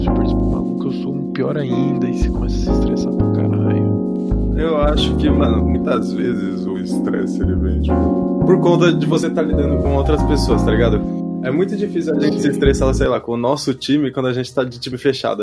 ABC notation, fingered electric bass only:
X:1
M:4/4
L:1/16
Q:"Swing 16ths" 1/4=92
K:Ebdor
V:1 name="Fingered electric bass" clef=bass
A,,,3 z8 z2 B,,, =G,,,2 | A,,, z2 A,,4- A,, z2 A,,,2 z A,,, =D,,2 | E,,3 z8 z2 F,, =D,,2 | E,, z2 E,4- E, z2 E,,2 E,, C,, =A,,,2 |
B,,,3 z8 z2 C,, =A,,,2 |]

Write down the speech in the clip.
Se eu perder esse maluco, eu sou um pior ainda, e você começa a se estressar pra caralho. Eu acho que, mano, muitas vezes o estresse ele vem, tipo, por conta de você estar lidando com outras pessoas, tá ligado? É muito difícil a gente Sim. se estressar, sei lá, com o nosso time quando a gente tá de time fechado,